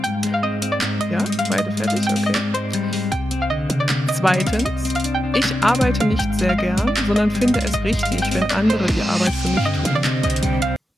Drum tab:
CC |------------------------------------------------------------------------------------------------|------------------------------------------------------------------------------------------------|------------------------------------------------------------------------------------------------|------------------------------------------------------------------------------------------------|
HH |x-----------x-----------------------x-----------x-----------x-----------x---x---x---x---x---x---|x-----------x---x---x---x---x---x---o-----------x-----------x-----------x-----------o-----------|x-----------x-----------------------x-----------x-----------x-----------x---x---x---x---x---x---|x-----------x--x--x--x--x-----------------------x-----------x---x---x---x-----------x-----------|
CP |------------------------------------------------x-----------------------------------------------|------------------------------------------------x-----------------------------------------------|------------------------------------------------x-----------------------------------------------|------------------------------------------------x-----------------------------------------------|
SD |------------------------------------------------------------------------------------------------|------------------------------------------------------------------------------------------------|------------------------------------------------------------------------------------------------|------------------------------------------------------------------------------------------------|
BD |------------------------------------------------------------------------------------------------|------------------------------------------------------------------------------------------------|------------------------------------------------------------------------------------------------|------------------------------------------------------------------------------------------------|

CC |------------------------------------------------------------------------------------------------|------------------------------------------------------------------------------------------------|x-----------------------------------------------------------------------------------------------|
HH |x-----------x-----------------------x-----------x-----------x-----------x---x---x---x---x---x---|x-----------x---x---x---x---x---x---o-----------x-----------x-----------------------------------|x-----------x-----------------------x-----------x-----------x---x---x---x-----------x-----------|
CP |------------------------------------------------x-----------------------------------------------|------------------------------------------------x-----------------------------------------------|------------------------------------------------x-----------------------------------------------|
SD |------------------------------------------------------------------------------------------------|------------------------------------------------------------------------o-----------------------|------------------------------------------------------------------------------------------------|
BD |------------------------------------------------------------------------------------------------|------------------------------------------------------------------------o-----------------------|------------------------------------------------------------------------------------------------|